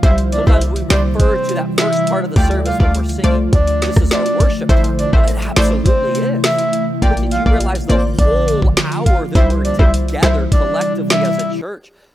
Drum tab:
HH |xxx-xxx-x-x-xxx-|xxx-xxx-xxx-xxx-|xxx-xxx-x-x-xxx-|xxx-xxx-x-x-xxx-|
SD |------o-----o---|----------oro---|------o-----o---|------------o---|
BD |o--o----o-------|o--o----o--o--o-|o--o----o-------|o--o----o--o--o-|

HH |xxx-xxx-x-x-xxx-|
SD |------o-----o---|
BD |o--o----o-------|